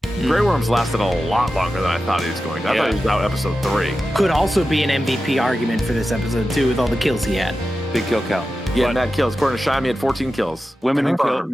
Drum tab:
HH |o-o-o-o-|o-o-o-o-|o-o-o-o-|o-o-o-o-|
SD |--o---o-|--o---o-|--o---o-|--o---o-|
BD |o--oo---|o--oo---|o--oo---|o--oo---|